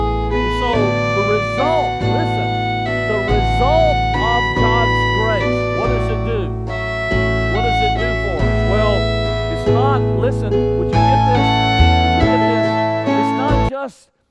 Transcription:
0.00 0.69 A1 medium
0.00 0.32 A2 soft
0.00 0.32 E3 medium
0.00 0.32 A3 soft
0.00 0.32 B3 medium
0.00 0.28 G#4 medium
0.00 0.30 G#4 medium
0.31 0.75 A3 soft
0.31 0.74 B3 soft
0.31 0.74 G#4 soft
0.31 0.75 B4 medium
0.73 1.97 A1 medium
0.73 1.59 A2 medium
0.73 1.57 D3 medium
0.73 1.58 B3 medium
0.73 1.59 D4 medium
0.73 1.60 F#4 medium
0.73 1.60 D5 loud
1.58 2.01 D3 soft
1.58 2.01 B3 medium
1.58 2.01 D4 medium
1.58 2.00 F#4 medium
1.58 2.01 F#5 medium
2.01 3.25 A1 medium
2.01 2.87 A2 medium
2.01 2.87 D3 medium
2.01 2.87 B3 medium
2.01 2.86 D4 medium
2.01 2.86 F#4 medium
2.01 2.87 F#5 medium
2.86 3.29 B3 soft
2.86 3.29 D4 soft
2.86 3.29 F#4 soft
2.86 3.29 E5 medium
3.28 4.52 A1 medium
3.28 4.14 A2 medium
3.28 4.12 D3 medium
3.28 4.13 B3 medium
3.28 4.14 D4 medium
3.28 4.15 F#4 medium
3.28 4.15 F#5 loud
4.13 4.56 D3 medium
4.13 4.56 B3 medium
4.13 4.55 D4 medium
4.13 4.55 F#4 medium
4.13 4.54 B5 loud
4.55 5.80 A1 medium
4.55 5.42 A2 medium
4.55 5.42 D3 medium
4.55 5.42 B3 medium
4.55 5.41 D4 medium
4.55 5.40 F#4 medium
4.55 5.43 B5 loud
5.41 5.84 B3 soft
5.41 5.84 D4 soft
5.41 5.84 F#4 soft
5.41 6.26 D5 medium
5.83 7.08 A1 medium
5.83 6.69 A2 medium
5.83 6.66 F#3 medium
5.83 6.67 A3 medium
5.83 6.68 F#4 medium
6.67 7.11 F#3 medium
6.67 7.10 A3 medium
6.67 7.10 C#4 medium
6.67 7.10 F#4 medium
6.67 7.57 E5 loud
7.11 8.35 A1 medium
7.11 7.97 A2 medium
7.11 7.97 F#3 medium
7.11 7.97 A3 medium
7.11 7.95 C#4 medium
7.11 7.94 F#4 medium
7.55 7.96 F#5 loud
7.96 8.38 A3 soft
7.96 8.39 C#4 soft
7.96 8.39 F#4 soft
7.96 8.36 E5 medium
8.38 9.63 A1 medium
8.38 9.24 A2 medium
8.38 9.23 E3 medium
8.38 9.24 A3 medium
8.38 9.24 B3 medium
8.38 9.25 G#4 medium
8.38 10.05 E5 loud
9.24 9.66 E3 medium
9.24 9.66 A3 medium
9.24 9.65 B3 medium
9.24 9.65 G#4 medium
9.66 10.90 A1 loud
9.66 10.53 A2 medium
9.66 10.52 E3 medium
9.66 10.52 A3 medium
9.66 10.51 B3 medium
9.66 10.50 G#4 medium
10.51 10.93 A3 soft
10.51 10.94 B3 soft
10.51 10.94 G#4 medium
10.93 11.75 A1 loud
10.93 11.15 A2 medium
10.93 11.15 E3 medium
10.93 13.69 E3 medium
10.93 13.69 A3 medium
10.93 11.15 A3 medium
10.93 11.14 C#4 medium
10.93 13.69 E4 medium
10.93 13.69 A4 medium
10.93 11.13 A4 medium
10.93 11.36 G#5 loud
11.14 11.34 A3 soft
11.14 11.35 C#4 medium
11.14 11.36 A4 medium
11.34 11.77 E3 medium
11.34 11.78 A3 medium
11.34 11.79 C#4 medium
11.34 12.20 C#4 medium
11.34 11.79 A4 medium
11.34 12.21 F#5 loud
11.78 12.20 E2 loud
11.78 12.20 E3 medium
11.78 12.20 A3 medium
11.78 12.21 C#4 medium
11.78 12.21 A4 medium
12.20 12.43 A2 medium
12.20 13.45 A2 medium
12.20 12.43 E3 medium
12.20 12.43 A3 medium
12.20 12.42 C#4 medium
12.20 13.05 E4 medium
12.20 12.40 A4 loud
12.20 13.05 E5 loud
12.41 12.63 A3 medium
12.41 12.64 C#4 soft
12.41 12.63 A4 medium
12.63 13.05 E3 medium
12.63 13.05 A3 medium
12.63 13.06 C#4 medium
12.63 13.07 A4 medium
13.06 13.47 E3 medium
13.06 13.47 A3 medium
13.06 13.49 C#4 medium
13.06 13.48 C#4 medium
13.06 13.48 A4 medium
13.06 13.46 C#5 medium
13.48 13.69 A1 loud
13.48 13.69 A2 medium
13.48 13.69 E3 medium
13.48 13.69 A3 medium
13.48 13.69 C#4 medium
13.48 13.68 A4 medium
13.48 13.69 C#5 loud

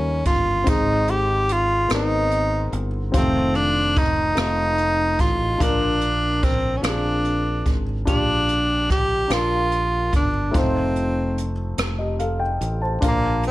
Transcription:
0.00 0.22 D#2 medium
0.00 0.63 D#3 soft
0.00 0.40 G3 soft
0.00 0.40 A#3 soft
0.00 0.22 C#4 medium
0.00 0.41 C#4 soft
0.00 0.41 D#4 soft
0.00 0.45 A#4 medium
0.25 0.63 G1 medium
0.25 0.70 F4 medium
0.25 kick medium
0.25 closed hi-hat soft
0.64 1.86 G#1 medium
0.64 1.85 G#2 soft
0.64 1.64 G#3 medium
0.64 1.63 C4 medium
0.64 1.63 D#4 medium
0.64 kick medium
0.64 closed hi-hat medium
0.68 1.11 D#4 medium
1.08 1.53 G4 medium
1.08 closed hi-hat soft
1.49 1.91 F4 medium
1.49 closed hi-hat soft
1.88 2.68 G#1 medium
1.88 1.96 B3 soft
1.88 2.87 D#4 soft
1.88 2.88 A#4 medium
1.88 cross-stick medium
1.88 closed hi-hat medium
1.94 2.90 C4 medium
1.94 2.80 D#4 medium
2.31 closed hi-hat soft
2.72 3.10 G1 medium
2.72 closed hi-hat soft
3.11 4.33 F1 medium
3.11 4.11 D#3 medium
3.11 3.19 G3 soft
3.11 4.10 C4 medium
3.11 4.11 F4 medium
3.11 4.11 C5 medium
3.11 kick medium
3.11 closed hi-hat medium
3.17 4.13 A3 medium
3.17 3.57 C4 medium
3.55 3.99 D4 medium
3.55 closed hi-hat soft
3.96 5.22 D#4 medium
3.96 kick medium
3.96 closed hi-hat soft
4.35 5.15 F1 medium
4.35 5.33 A3 soft
4.35 5.34 C4 soft
4.35 5.34 D#4 soft
4.35 5.34 F4 soft
4.35 5.35 D#5 medium
4.35 cross-stick medium
4.35 closed hi-hat medium
4.78 closed hi-hat soft
5.19 5.57 A1 medium
5.19 5.63 F4 medium
5.19 kick medium
5.19 closed hi-hat soft
5.58 6.80 A#1 medium
5.58 6.79 A#2 soft
5.58 6.57 D4 medium
5.58 6.45 D4 medium
5.58 6.57 F4 medium
5.58 6.58 A#4 medium
5.58 kick medium
5.58 closed hi-hat medium
6.01 closed hi-hat soft
6.43 6.78 C4 medium
6.43 kick medium
6.43 closed hi-hat soft
6.77 6.84 C#4 medium
6.81 7.62 A#1 medium
6.81 6.89 C4 soft
6.81 7.76 D4 medium
6.81 7.81 F4 soft
6.81 7.82 G#4 medium
6.81 cross-stick medium
6.81 closed hi-hat medium
6.88 7.83 D4 soft
7.24 closed hi-hat soft
7.66 8.04 G#1 medium
7.66 kick medium
7.66 closed hi-hat soft
8.05 9.27 A#1 medium
8.05 9.27 A#2 soft
8.05 9.04 D4 medium
8.05 8.86 D4 medium
8.05 9.05 F4 soft
8.05 9.05 G4 medium
8.05 kick medium
8.05 closed hi-hat medium
8.49 closed hi-hat soft
8.90 9.29 G4 medium
8.90 kick medium
8.90 cross-stick soft
8.90 closed hi-hat soft
9.28 10.09 A#1 medium
9.28 10.27 D4 soft
9.28 10.28 F4 soft
9.28 10.29 A#4 medium
9.28 cross-stick medium
9.28 closed hi-hat medium
9.33 10.11 F4 medium
9.72 closed hi-hat soft
10.13 10.51 G1 medium
10.13 10.59 D4 medium
10.13 kick medium
10.13 closed hi-hat soft
10.51 11.75 F1 medium
10.51 11.51 A3 medium
10.51 11.51 C4 medium
10.51 11.52 D#4 medium
10.51 11.52 F4 medium
10.51 11.53 C5 medium
10.51 kick medium
10.51 closed hi-hat medium
10.58 11.49 C4 medium
10.96 closed hi-hat soft
11.38 closed hi-hat soft
11.78 12.57 F1 medium
11.78 cross-stick medium
11.78 closed hi-hat medium
11.98 12.19 G4 soft
11.98 12.18 D#5 soft
12.19 12.40 A4 soft
12.19 12.39 F5 medium
12.19 closed hi-hat soft
12.40 12.79 G5 medium
12.61 12.99 A1 medium
12.61 closed hi-hat soft
12.82 13.21 C5 soft
12.82 13.21 A5 soft
13.01 13.51 A#1 medium
13.01 13.51 A#2 soft
13.01 13.51 D4 medium
13.01 13.51 F4 medium
13.01 13.51 A#4 medium
13.01 kick medium
13.01 closed hi-hat medium
13.07 13.43 A#3 medium
13.43 closed hi-hat soft
13.47 13.51 C4 medium

